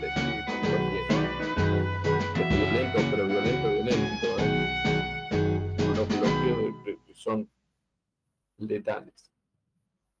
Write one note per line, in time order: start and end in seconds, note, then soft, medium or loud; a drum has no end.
0.00 0.44 C#2 medium
0.00 0.48 F#5 loud
0.16 0.28 C#3 medium
0.16 0.28 E3 medium
0.16 0.29 A#3 medium
0.16 0.29 C#4 medium
0.16 0.29 F#4 medium
0.16 kick soft
0.16 snare medium
0.16 hi-hat pedal medium
0.47 0.61 F#3 medium
0.47 0.61 G#3 medium
0.47 0.62 B3 medium
0.47 0.62 D#4 medium
0.47 0.62 F#4 medium
0.47 2.03 B4 medium
0.47 snare soft
0.62 1.37 B1 medium
0.62 0.86 B2 medium
0.62 0.86 D#3 medium
0.62 0.86 F#3 medium
0.62 0.86 B3 medium
0.62 0.86 D#4 medium
0.62 0.87 G#4 medium
0.62 brush sweep soft
0.62 kick soft
0.62 snare soft
1.09 1.22 B2 medium
1.09 1.22 D#3 medium
1.09 1.22 F#3 medium
1.09 1.22 B3 medium
1.09 1.22 D#4 medium
1.09 1.23 F#4 medium
1.09 1.22 G#4 medium
1.09 1.23 D5 medium
1.09 kick soft
1.09 snare medium
1.09 hi-hat pedal medium
1.24 1.39 F#4 medium
1.24 1.40 D5 medium
1.40 1.55 D#4 medium
1.40 1.55 B4 medium
1.40 snare soft
1.56 2.31 F#2 medium
1.56 1.80 B2 medium
1.56 1.80 D#3 medium
1.56 1.80 F#3 medium
1.56 1.80 B3 medium
1.56 1.71 D#4 medium
1.56 1.80 D#4 medium
1.56 1.80 G#4 medium
1.56 1.72 B4 medium
1.56 brush sweep soft
1.56 kick soft
1.56 snare soft
1.73 2.41 B4 medium
2.04 2.16 B2 medium
2.04 2.16 D#3 medium
2.04 2.16 F#3 medium
2.04 2.16 B3 medium
2.04 2.16 D#4 medium
2.04 2.16 G#4 medium
2.04 2.33 B4 medium
2.04 hi-hat pedal medium
2.19 snare medium
2.35 2.49 F#3 medium
2.35 2.49 A#3 medium
2.35 2.49 C#4 medium
2.35 2.49 E4 medium
2.35 2.50 F#4 medium
2.35 2.83 E5 medium
2.35 mid tom medium
2.50 3.25 F#1 medium
2.50 2.73 C#3 medium
2.50 2.73 E3 medium
2.50 2.74 A#3 medium
2.50 2.74 C#4 medium
2.50 2.74 F#4 medium
2.50 brush sweep medium
2.50 kick medium
2.50 snare soft
2.50 crash medium
2.82 3.28 F#5 loud
2.97 3.09 C#3 medium
2.97 3.09 E3 medium
2.97 3.09 A#3 medium
2.97 3.09 C#4 medium
2.97 3.10 F#4 medium
2.97 kick soft
2.97 snare medium
2.97 hi-hat pedal medium
3.28 3.42 A#3 medium
3.28 3.43 C#4 medium
3.28 3.43 E4 medium
3.28 3.43 F#4 medium
3.28 3.87 F#5 loud
3.44 4.19 C#2 medium
3.44 3.67 C#3 medium
3.44 3.67 E3 medium
3.44 3.67 A#3 medium
3.44 3.67 C#4 medium
3.44 3.67 F#4 medium
3.44 brush sweep medium
3.44 kick soft
3.44 snare soft
3.90 4.03 C#3 medium
3.90 4.03 E3 medium
3.90 4.04 A#3 medium
3.90 4.04 C#4 medium
3.90 4.04 F#4 medium
3.90 4.40 G#5 loud
3.90 kick soft
3.90 snare medium
3.90 hi-hat pedal medium
4.22 snare soft
4.37 5.12 B1 medium
4.37 4.61 B2 medium
4.37 4.61 D#3 medium
4.37 4.61 F#3 medium
4.37 4.61 B3 medium
4.37 4.62 D#4 medium
4.37 4.62 G#4 medium
4.37 5.79 F#5 loud
4.37 brush sweep soft
4.37 kick soft
4.37 snare soft
4.84 4.97 B2 medium
4.84 4.97 D#3 medium
4.84 4.97 F#3 medium
4.84 4.97 B3 medium
4.84 4.97 D#4 medium
4.84 4.97 G#4 medium
4.84 kick soft
4.84 snare medium
4.84 hi-hat pedal medium
5.31 6.06 F#1 medium
5.31 5.54 B2 medium
5.31 5.54 D#3 medium
5.31 5.55 F#3 medium
5.31 5.55 B3 medium
5.31 5.55 D#4 medium
5.31 5.55 G#4 medium
5.31 brush sweep soft
5.31 kick soft
5.31 snare soft
5.78 5.90 B2 medium
5.78 5.91 D#3 medium
5.78 5.91 F#3 medium
5.78 5.91 B3 medium
5.78 5.91 D#4 medium
5.78 5.91 G#4 medium
5.78 snare soft
5.78 hi-hat pedal medium
5.94 snare medium
6.09 6.24 G#3 medium
6.09 6.24 B3 medium
6.09 6.24 D#4 medium
6.09 6.25 F#4 medium
6.09 snare medium
6.24 6.54 B1 medium
6.24 6.50 B2 medium
6.24 6.50 D#3 medium
6.24 6.50 F#3 medium
6.24 6.54 G#3 medium
6.24 6.51 B3 medium
6.24 6.54 B3 medium
6.24 6.51 D#4 medium
6.24 6.54 D#4 medium
6.24 6.54 F#4 medium
6.24 6.51 G#4 medium
6.24 6.54 B5 medium
6.24 snare medium